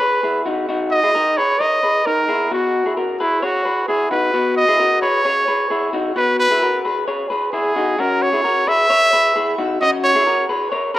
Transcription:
Already playing: trumpet B4
0.00 clean electric guitar G#4 B4
0.23 clean electric guitar E4 G#4
0.46 clean electric guitar D#4 F#4
0.69 clean electric guitar D#4 F#4
0.91 trumpet D#5
1.03 clean electric guitar E4 G#4
1.15 clean electric guitar D#4 A#4
1.37 clean electric guitar G#4 B4, trumpet C#5
1.60 clean electric guitar A#4 C#5, trumpet D#5
1.83 clean electric guitar G#4 B4
2.06 clean electric guitar D#4 A#4, trumpet A#4
2.29 clean electric guitar E4 G#4
2.51 clean electric guitar B3 F#4, trumpet F#4
2.86 clean electric guitar E4 G#4
2.97 clean electric guitar F#4 A#4
3.20 trumpet E4, clean electric guitar G#4 B4
3.42 trumpet F#4, clean electric guitar G#4 C#5
3.65 clean electric guitar G#4 B4
3.88 clean electric guitar E4 G#4, trumpet G#4
4.11 clean electric guitar D#4 F#4, trumpet B4
4.34 clean electric guitar B3 F#4
4.56 trumpet D#5
4.68 clean electric guitar E4 G#4
4.79 clean electric guitar F#4 A#4
5.02 clean electric guitar G#4 B4, trumpet C#5
5.25 clean electric guitar G#4 C#5
5.48 clean electric guitar G#4 B4
5.70 clean electric guitar E4 G#4
5.93 clean electric guitar D#4 F#4
6.16 clean electric guitar B3 F#4, trumpet B4
6.39 trumpet B4
6.50 clean electric guitar E4 G#4
6.62 clean electric guitar F#4 A#4
6.85 clean electric guitar G#4 B4
7.08 clean electric guitar G#4 C#5
7.30 clean electric guitar G#4 B4
7.53 clean electric guitar E4 G#4, trumpet G#4
7.76 clean electric guitar D#4 F#4
7.99 clean electric guitar C#4 F#4, trumpet A#4
8.22 trumpet C#5
8.33 clean electric guitar E4 G#4
8.44 clean electric guitar F#4 A#4
8.67 clean electric guitar G#4 B4, trumpet E5
8.90 clean electric guitar A#4 C#5
9.13 clean electric guitar G#4 B4
9.36 clean electric guitar E4 G#4
9.58 clean electric guitar D#4 F#4
9.80 clean electric guitar C#4 F#4, trumpet D#5
10.03 trumpet C#5
10.15 clean electric guitar E4 G#4
10.27 clean electric guitar F#4 A#4
10.49 clean electric guitar G#4 B4
10.72 clean electric guitar A#4 C#5
10.94 clean electric guitar G#4 B4, trumpet A#4

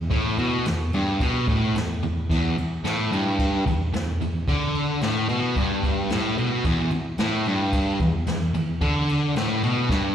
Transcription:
0.10 distorted electric guitar A2, kick, ride
0.38 distorted electric guitar B2, ride
0.65 distorted electric guitar E2, snare, ride
0.93 distorted electric guitar G2, ride
1.20 distorted electric guitar B2, kick, ride
1.48 distorted electric guitar A2, kick, ride
1.75 distorted electric guitar E2, snare, ride
2.03 distorted electric guitar E2, ride
2.30 distorted electric guitar E2, kick, crash
2.57 muted distorted electric guitar stroke, ride
2.84 distorted electric guitar A2, snare, ride
3.12 distorted electric guitar G2, ride
3.39 kick, ride
3.66 distorted electric guitar E2, kick, ride
3.94 distorted electric guitar E2, snare, ride
4.21 distorted electric guitar E2, ride
4.47 distorted electric guitar D3, kick, ride
4.75 ride
5.01 distorted electric guitar A2, snare, ride
5.29 distorted electric guitar B2, ride
5.56 distorted electric guitar G2, kick, ride
5.83 kick, ride
6.10 distorted electric guitar A2, snare, ride
6.38 distorted electric guitar B2, ride
6.64 distorted electric guitar E2, kick, ride
6.90 muted distorted electric guitar stroke, ride
7.18 distorted electric guitar A2, snare, ride
7.45 distorted electric guitar G2, ride
7.73 kick, ride
7.99 distorted electric guitar E2, kick, ride
8.26 distorted electric guitar E2, snare, ride
8.54 distorted electric guitar E2, ride
8.81 distorted electric guitar D3, kick, ride
9.09 ride
9.36 distorted electric guitar A2, snare, ride
9.63 distorted electric guitar B2, ride
9.89 distorted electric guitar G2, kick, snare

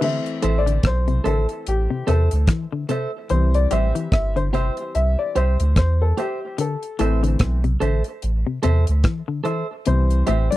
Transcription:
0.01 clean electric guitar D3, upright piano E3 A3 C4 E5, crash
0.26 closed hi-hat
0.42 sub bass A1, clean electric guitar E3 A4 C5 E5, closed hi-hat
0.58 upright piano D5
0.66 clean electric guitar D3, closed hi-hat
0.83 sub bass B1, upright piano C5, kick, cross-stick, closed hi-hat
1.08 clean electric guitar C3, closed hi-hat
1.24 sub bass A1, clean electric guitar D3 A4 C5 E5, upright piano A4, closed hi-hat
1.49 muted clean electric guitar stroke, closed hi-hat
1.67 sub bass A1, upright piano G4, closed hi-hat
1.90 clean electric guitar C3
2.07 sub bass E2, clean electric guitar C3 A4 C5 E5, upright piano A4, closed hi-hat
2.31 sub bass D2, muted clean electric guitar stroke, closed hi-hat
2.47 clean electric guitar E3, kick, cross-stick, closed hi-hat
2.73 clean electric guitar D3
2.89 clean electric guitar C3 A4 C5 E5, closed hi-hat
3.29 sub bass C2, upright piano E3 G3 C4 C5, clean electric guitar E3, closed hi-hat
3.54 upright piano D5, closed hi-hat
3.71 sub bass A1, clean electric guitar G3 G4 C5 E5, upright piano E5, closed hi-hat
3.95 clean electric guitar E3, closed hi-hat
4.12 sub bass G1, upright piano E5, kick, cross-stick, closed hi-hat
4.36 clean electric guitar D3, upright piano C5, closed hi-hat
4.53 clean electric guitar C3 G4 C5 E5, upright piano C5, closed hi-hat
4.77 muted clean electric guitar stroke, closed hi-hat
4.95 sub bass C2, upright piano E5, closed hi-hat
5.19 upright piano D5
5.35 sub bass C2, clean electric guitar G4 C5 E5, upright piano C5, closed hi-hat
5.60 sub bass D2, muted clean electric guitar stroke, closed hi-hat
5.76 sub bass E2, upright piano C5, kick, cross-stick, closed hi-hat
6.02 upright piano A4
6.17 clean electric guitar G4 C5 E5, upright piano G4, closed hi-hat
6.58 clean electric guitar D3, upright piano A4, closed hi-hat
6.83 closed hi-hat
6.99 sub bass A1, clean electric guitar E3 A4 C5 E5, upright piano E3 A3 C4, closed hi-hat
7.23 clean electric guitar D3, closed hi-hat
7.39 sub bass B1, kick, cross-stick, closed hi-hat
7.64 clean electric guitar C3, closed hi-hat
7.80 sub bass A1, clean electric guitar D3 A4 C5 E5, closed hi-hat
8.04 muted clean electric guitar stroke, closed hi-hat
8.22 sub bass A1, closed hi-hat
8.47 clean electric guitar C3
8.63 sub bass E2, clean electric guitar C3 A4 C5 E5, closed hi-hat
8.86 sub bass D2, muted clean electric guitar stroke, closed hi-hat
9.04 clean electric guitar E3, kick, cross-stick, closed hi-hat
9.28 clean electric guitar D3
9.44 clean electric guitar E3 A4 C5 E5, closed hi-hat
9.85 sub bass C2, clean electric guitar C3, upright piano E3 G3 C4 C5, closed hi-hat
10.10 closed hi-hat
10.26 sub bass A1, clean electric guitar A2 G4 C5 E5, upright piano E5, closed hi-hat
10.51 clean electric guitar G2, upright piano D5, closed hi-hat

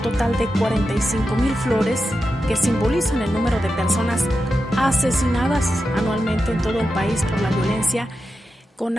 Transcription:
Already playing: clean electric guitar E3 A3 C4 E4
0.03 picked electric bass G2, clean electric guitar B4
0.14 clean electric guitar C4, kick, closed hi-hat
0.25 picked electric bass G2
0.34 picked electric bass G2, clean electric guitar G2 C5, kick, closed hi-hat
0.55 picked electric bass G2, clean electric guitar A3 E5, snare, closed hi-hat
0.64 picked electric bass C3, clean electric guitar D5
0.76 picked electric bass G2, clean electric guitar E5, kick, closed hi-hat
0.86 picked electric bass C3, clean electric guitar A4
0.96 picked electric bass C2, clean electric guitar C3 A3 C4 C5, kick, closed hi-hat
1.01 clean electric guitar E4
1.17 picked electric bass C2, clean electric guitar E4, kick, closed hi-hat
1.27 picked electric bass C3, clean electric guitar G4
1.39 picked electric bass C2, clean electric guitar C3 A3 C4 E4, kick, closed hi-hat
1.49 clean electric guitar A4
1.60 clean electric guitar E4, closed hi-hat
1.70 picked electric bass G2, clean electric guitar B4
1.80 clean electric guitar E3, snare, closed hi-hat
1.92 clean electric guitar C5
2.02 snare, closed hi-hat
2.12 picked electric bass A1, clean electric guitar F5
2.21 clean electric guitar C4 E5, kick, closed hi-hat
2.32 picked electric bass C3
2.42 picked electric bass E2, clean electric guitar G2 C5, kick, closed hi-hat
2.54 clean electric guitar E5
2.63 picked electric bass A1, clean electric guitar A3 A4, snare, closed hi-hat
2.74 clean electric guitar C5
2.84 clean electric guitar B4, kick, closed hi-hat
3.05 clean electric guitar D3 A4, kick, closed hi-hat
3.16 clean electric guitar A4
3.26 picked electric bass E2, clean electric guitar E3 G4, closed hi-hat
3.37 clean electric guitar C5
3.47 picked electric bass F2, clean electric guitar F2 G3 C4 E4 A4, kick, closed hi-hat
3.69 clean electric guitar E4 D5, closed hi-hat
3.79 picked electric bass F2, clean electric guitar C5
3.88 clean electric guitar F3, snare, closed hi-hat
4.00 clean electric guitar C5
4.10 clean electric guitar A4, snare, closed hi-hat
4.20 picked electric bass C2, clean electric guitar B4
4.30 clean electric guitar C4, kick, closed hi-hat
4.41 picked electric bass C2
4.51 picked electric bass C2, clean electric guitar C3 C5, kick, snare, closed hi-hat
4.72 picked electric bass C2, clean electric guitar G3 E5, snare, closed hi-hat
4.83 picked electric bass F3, clean electric guitar D5
4.93 picked electric bass C2, clean electric guitar E5, kick, closed hi-hat
5.03 picked electric bass F3, clean electric guitar A4
5.13 clean electric guitar F2 G3 C4 E4 C5, picked electric bass F2, kick, closed hi-hat
5.34 picked electric bass F2, clean electric guitar E4, kick, closed hi-hat
5.45 picked electric bass F3, clean electric guitar G4
5.55 clean electric guitar F2 G3 C4 E4, picked electric bass F2, kick, closed hi-hat
5.66 clean electric guitar A4
5.76 clean electric guitar E4, closed hi-hat
5.85 picked electric bass C2, clean electric guitar B4
5.97 clean electric guitar F3, snare, closed hi-hat
6.06 clean electric guitar C5
6.18 closed hi-hat
6.27 picked electric bass E2, clean electric guitar F5
6.38 clean electric guitar C4 E5, kick, closed hi-hat
6.48 picked electric bass F3
6.59 picked electric bass A2, clean electric guitar C3 C5, kick, closed hi-hat
6.69 clean electric guitar E5
6.80 picked electric bass E2, clean electric guitar G3 A4, high tom
6.91 clean electric guitar C5
6.95 snare
7.01 picked electric bass G1, clean electric guitar B4
7.08 snare
7.22 picked electric bass A1, clean electric guitar F2 G3 C4 E4 A4, kick
7.33 clean electric guitar A4, snare
7.43 picked electric bass B1, clean electric guitar E4 G4
7.50 clean electric guitar C5, snare
7.62 picked electric bass C2, clean electric guitar C3 E3 A3 C4 C5, snare, ride bell
7.67 clean electric guitar E4

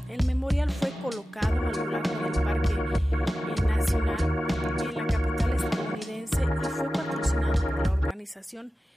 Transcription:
0.19 kick, closed hi-hat, shaker
0.50 kick, shaker
0.69 snare
0.82 cross-stick, snare, closed hi-hat, shaker
1.12 closed hi-hat, shaker
1.42 upright bass D#2, tonewheel organ D#3 A#3 F4 F#4 C#5, kick, closed hi-hat, shaker
1.73 high woodblock, shaker
2.04 cross-stick, snare, closed hi-hat, shaker
2.20 high woodblock
2.34 upright bass C#2, shaker
2.64 kick, closed hi-hat, shaker
2.95 kick, shaker
3.12 tonewheel organ D#3 A#3 F4 F#4 C#5
3.25 tonewheel organ D#3 A#3 F4 F#4 C#5, cross-stick, snare, closed hi-hat, shaker
3.56 upright bass C#2, tonewheel organ D#3 A#3 F4 F#4 C#5, kick, closed hi-hat, shaker
3.87 upright bass D#2, tonewheel organ D#3 A#3 F4 F#4 C#5, kick, closed hi-hat, shaker
4.18 upright bass D#2, tonewheel organ D#3 A#3 F4 F#4 C#5, high woodblock, shaker
4.49 upright bass C#2, cross-stick, snare, closed hi-hat, shaker
4.65 high woodblock
4.78 shaker
4.96 tonewheel organ D#3 A#3 F4 F#4 C#5
5.09 kick, closed hi-hat, shaker
5.40 kick, closed hi-hat, shaker
5.58 snare
5.72 cross-stick, snare, closed hi-hat, high woodblock, shaker
6.02 closed hi-hat, shaker
6.32 upright bass D#2, tonewheel organ D#3 C#4 F4 G#4 A#4, kick, closed hi-hat, shaker
6.63 high woodblock, shaker
6.94 cross-stick, snare, closed hi-hat, shaker
7.10 high woodblock
7.24 upright bass C#2, shaker
7.54 kick, closed hi-hat, shaker
7.85 kick, shaker
8.02 tonewheel organ D#3 C#4 F4 G#4 A#4

